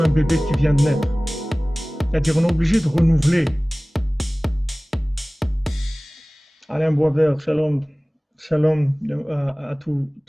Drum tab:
CC |--------|--------|-------x|--------|
HH |-o-o-o-o|-o-o-o-o|-o-o-o--|--------|
BD |ooo-o-o-|o-o-o-o-|ooo-o-oo|--------|

CC |--------|
HH |--------|
BD |--------|